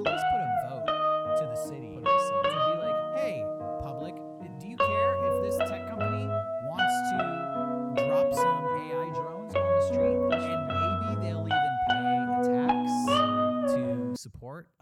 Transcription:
Already playing: D#4
0.05 D#3 F#5
0.44 A#3
0.60 E5
0.85 D#4 D#5
1.24 A#2
1.65 D#4
2.03 F#3 C#5
2.42 D#3 D#5
2.82 A#3
3.21 D#4
3.60 A#2
4.01 D#4
4.40 F#3
4.80 F#2 C#5
5.19 B3
5.57 E4 E5
5.96 G#2
6.01 E5
6.74 B2
6.79 F#5
7.14 C#3
7.19 E5
7.54 B3
7.97 C#5
8.31 C#3
8.37 B4
8.70 D#3
9.10 E3
9.49 F#2
9.55 C#5
9.90 B3
10.29 E4 E5
10.68 F#2 E5
11.06 G#2
11.51 F#5
11.86 B2 F#5
12.27 B3
12.65 D#4
12.69 G#5
13.04 G#2 D#5
13.68 C#5
13.83 B2

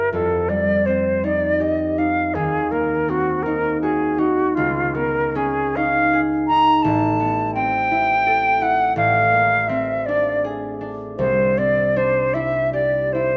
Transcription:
Already playing: G2 G3 A#3 E4 G4 A#4
0.13 F2 A4
0.48 G3 D5
0.85 C4 C5
1.24 D#4 D5
1.60 G4 D#5
1.98 D#4 F5
2.34 D#2 G#4
2.71 A#3 A#4
3.08 C4 F#4
3.42 D#4 A#4
3.81 F#4 G#4
4.18 D#4 F#4
4.54 C#2 F4
4.94 B3 A#4
5.35 C#4 G#4
5.76 D#4 F5
6.13 G#4
6.47 D#4 A#5
6.82 A1 A5
7.20 B3
7.54 C4 G5
7.91 E4
8.27 A4
8.61 E4 F#5
8.96 A1 F5
9.33 A#3
9.67 C4 E5
10.05 D4 D5
10.44 G#4
10.81 D4
11.18 C2 C5
11.57 C4 D5
11.96 D4 C5
12.33 E4 E5
12.73 G4 D5
13.12 E4 C5

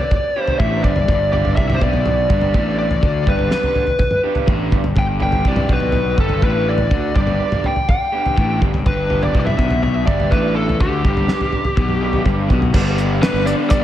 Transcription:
Already playing: D5
0.11 kick, floor tom
0.36 B3 D4 G4
0.42 C5
0.47 floor tom
0.59 A1 A2 B3 D4 G4 E5, kick
0.84 G1 G2 D5, kick
0.96 floor tom
1.08 G1 G2, kick, floor tom
1.32 B3 D4 G4 D5, floor tom
1.45 floor tom
1.56 C2 C3 B3 D4 G4 E5, kick
1.70 floor tom, mid tom
1.74 C5
1.81 B1 B2 D5, kick, floor tom
1.93 floor tom
2.06 floor tom
2.30 G1 G2 B3 D4 G4, kick
2.41 floor tom
2.54 A1 A2 B3 D4 G4, kick
2.79 D5
2.91 floor tom
3.03 D2 D3, kick, floor tom
3.26 G1 G2 B3 D4 G4 B4, kick, floor tom
3.39 floor tom
3.51 B3 D4 G4 B4, snare
3.63 floor tom
3.75 floor tom
3.87 floor tom
3.99 kick, floor tom
4.11 mid tom
4.24 B3 D4 G4
4.35 floor tom
4.47 A1 A2 B3 D4 G4, kick, mid tom
4.72 G1 G2, kick
4.84 floor tom
4.96 G1 G2 G5, kick, floor tom
5.20 B3 D4 G4 G5, floor tom
5.32 floor tom
5.45 C2 C3 B3 D4 G4 D5, kick
5.56 floor tom, mid tom
5.69 B1 B2 B4, kick, floor tom
5.80 floor tom
5.92 floor tom
6.18 G1 G2 B3 D4 G4 A4, kick
6.29 floor tom
6.42 A1 A2 B3 D4 G4 B4, kick
6.69 D5
6.78 floor tom
6.91 D2 D3, kick, floor tom
7.15 G1 G2 B3 D4 G4 D5, kick, floor tom
7.27 floor tom
7.39 B3 D4 G4
7.52 floor tom, mid tom
7.64 G5, floor tom
7.76 floor tom
7.89 G5, kick, floor tom
8.12 B3 D4 G4
8.26 floor tom
8.37 A1 A2 B3 D4 G4, kick
8.61 G1 G2, kick
8.74 floor tom
8.86 G1 G2 B4, kick, floor tom
9.10 B3 D4 G4, floor tom
9.22 D5, floor tom
9.35 C2 C3 B3 D4 G4, kick
9.40 D5
9.46 E5, floor tom, mid tom
9.58 B1 B2, kick, floor tom
9.71 floor tom
9.83 E5, floor tom
10.07 G1 G2 B3 D4 G4 D5, kick
10.20 floor tom
10.31 A1 A2 B3 D4 G4 B4, kick
10.56 A4
10.69 floor tom
10.80 D2 D3 G4, kick, floor tom
11.05 G1 G2 B3 D4 G4, kick, floor tom
11.17 floor tom
11.28 B3 D4 G4, snare
11.41 floor tom
11.52 floor tom
11.65 floor tom
11.77 B1 B2, kick, floor tom
11.89 mid tom
12.02 B3 D4 G4
12.13 floor tom
12.24 G1 G2 B3 D4 G4, kick, mid tom
12.48 B1 B2, kick
12.62 floor tom
12.73 G1 G2 D3 G3 B3 D4 G4, kick, crash
12.98 D4 G4, closed hi-hat
13.21 D3 G3 B3 D4 G4 B4 B5, snare, closed hi-hat
13.34 G1
13.46 B3 D4 G4 D5 D6, closed hi-hat
13.50 G3
13.70 D3 G3 B3 D4 G4 D5 D6, kick, closed hi-hat

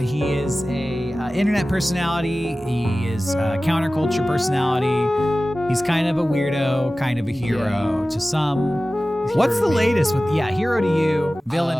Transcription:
Already playing: D#2 F#3 B3 B4 D#5 F#5
0.00 F#4
0.21 C#2 F#4 A#4 C#5
0.45 F#3
0.68 A#3
0.90 F#4
1.13 A#3
1.36 F#4
1.57 C#2
1.80 F3
2.01 G#3
2.22 G#4
2.45 F4
2.65 G#4
2.85 F#2
3.24 C#4
3.62 D#4
4.02 F#3 A#3 F4 F#4
4.43 F#4
4.81 G#4
5.17 G#1
5.55 F4
5.92 D#4
6.30 F3 B3 C#4
7.43 A#1
7.79 D#4
8.17 F4
8.55 F#3 A#3 C#4 F#4
8.93 G#4
9.30 A#4
9.68 F#2
10.05 G#4
10.41 F#4
10.78 F#3 C#4 A#4
11.35 F#4

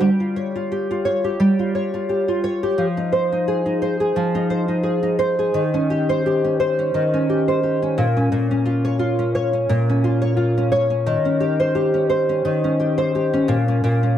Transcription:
0.00 G3
0.20 F4
0.36 C#5
0.55 F4
0.72 G4
0.91 F4
1.05 C#5
1.24 G4
1.40 G3
1.59 F4
1.75 C#5
1.94 F4
2.09 G4
2.28 F4
2.44 C#5
2.63 G4
2.78 F3
2.97 D#4
3.12 C5
3.32 D#4
3.48 G#4
3.66 D#4
3.82 C5
4.00 G#4
4.16 F3
4.35 D#4
4.50 C5
4.68 D#4
4.83 G#4
5.03 D#4
5.19 C5
5.39 G#4
5.54 D#3
5.74 C#4
5.90 G4
6.09 C5
6.26 G4
6.45 C#4
6.60 C5
6.79 C#4
6.94 D#3
7.14 C#4
7.29 G4
7.48 C5
7.63 G4
7.82 C#4
7.98 A#2
8.17 C#4
8.32 A#2
8.51 C#4
8.66 F4
8.85 C#5
8.99 F4
9.19 C#4
9.35 C#5
9.53 C#4
9.69 A#2
9.89 C#4
10.04 F4
10.22 C#5
10.37 F4
10.58 C#4
10.72 C#5
10.90 C#4
11.06 D#3
11.25 C#4
11.40 G4
11.60 C5
11.75 G4
11.94 C#4
12.10 C5
12.29 C#4
12.45 D#3
12.64 C#4
12.80 G4
12.98 C5
13.15 G4
13.34 C#4
13.48 A#2
13.68 C#4
13.84 A#2
14.03 C#4

